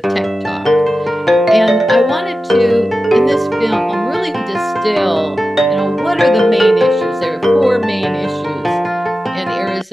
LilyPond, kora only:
<<
  \new Staff \with { instrumentName = "Kora" } { \time 12/8 \key g \dorian \tempo 4. = 98 r8 e''8 a''4 c''8 bes'4 f'8 a'4 f'4~ | f'8 e''8 a'4 c''8 bes'4 f'8 a'4 f'8 c''8~ | c''8 e''8 a'4 c''8 bes'4 f'8 a'4 f'8 c''8~ | c''8 e''8 a''4 c''8 bes'4 f'8 a'4 f'8 c''8 | }
  \new Staff \with { instrumentName = "Kora" } { \clef bass \time 12/8 \key g \dorian g,4 r8 d4 r8 f4 r8 c'4 r8 | g,4 r8 d4 r8 f4 r8 c'4 r8 | g,4 r8 d4 r8 f4 r8 c'4 r8 | g,4 r8 d4 r8 f4 r8 c'4 r8 | }
>>